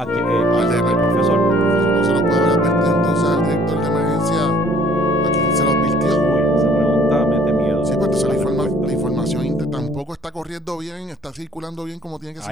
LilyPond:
<<
  \new Staff \with { instrumentName = "Cornet" } { \time 12/8 \key d \minor \tempo 4. = 47 bes'16 c''16 d''16 e''16 c''16 d''16 c''8 bes'4 a'8 f'4 g'8 a'8 cis''8 | cis''4. d''2. r4. | }
  \new Staff \with { instrumentName = "Flugelhorn" } { \time 12/8 \key d \minor d'1~ d'8 cis'4. | a1~ a4. r8 | }
  \new Staff \with { instrumentName = "Euphonium" } { \clef bass \time 12/8 \key d \minor f1~ f8 e4. | f4. f8 bes4 a8 g4 f8 e8 d8 | }
  \new Staff \with { instrumentName = "Trombone" } { \clef bass \time 12/8 \key d \minor f4. g4. f4. e4. | f1~ f4~ f16 r8. | }
  \new Staff \with { instrumentName = "Tuba" } { \clef bass \time 12/8 \key d \minor bes,,2. a,,2. | d,1~ d,4. r8 | }
>>